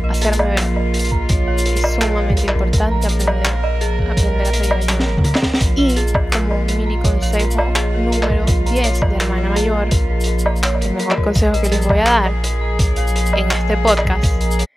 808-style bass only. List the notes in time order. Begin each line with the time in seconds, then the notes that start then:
Already playing: A#1
1.29 A#1
2.55 A#1
2.73 A#1
4.17 A#1
5.07 G#1
5.61 A#1
7.04 A#1
8.30 A#1
8.48 A#1
9.92 A#1
10.82 G#1
11.35 A#1
12.79 A#1
14.05 A#1
14.23 A#1